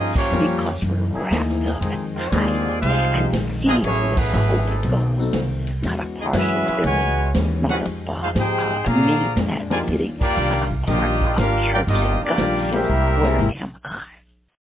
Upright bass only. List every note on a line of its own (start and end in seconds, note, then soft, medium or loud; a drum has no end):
0.00 0.30 G2 medium
0.31 0.80 F2 loud
0.82 1.13 F#2 loud
1.16 muted upright bass stroke soft
1.31 1.80 D#2 medium
1.81 2.30 F2 medium
2.32 2.81 D#2 loud
2.82 3.31 C2 loud
3.33 3.81 A#1 medium
3.83 4.31 A1 medium
4.34 4.82 G#1 loud
4.84 5.33 B1 loud
5.34 5.83 C2 medium
5.84 6.32 E2 medium
6.34 6.65 F#2 loud
6.68 muted upright bass stroke soft
6.84 7.33 C#2 loud
7.35 7.84 D#2 medium
7.86 8.34 F2 medium
8.35 8.84 G#2 medium
8.87 9.35 A#2 loud
9.36 9.85 F2 loud
9.88 10.36 D#2 medium
10.37 10.86 C2 loud
10.88 11.36 A#1 loud
11.37 11.86 G#1 medium
11.87 12.19 G1 medium
12.22 muted upright bass stroke soft
12.38 12.87 A#1 medium
12.89 13.38 C2 loud
13.39 13.54 G#1 medium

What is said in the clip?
because we're wrapped up and tied up and filled with the Holy Ghost, not a partial filling, not a, uh, a mini pat pitting, but a part of church that God says, where am I?